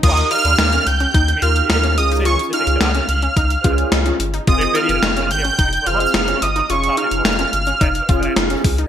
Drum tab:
CC |x---------------|----------------|----------------|----------------|
HH |xxxxxxxxxxxxxxxx|xxxxxxxxxxxxxxxx|xxxxxxxxxxxxxxxx|xxxxxxxxxxxxxxox|
SD |----o-------o---|----o-------o---|----o-------o---|----o-------o---|
BD |o-------o-------|--------o-o-----|o-------o-------|--------o-o---o-|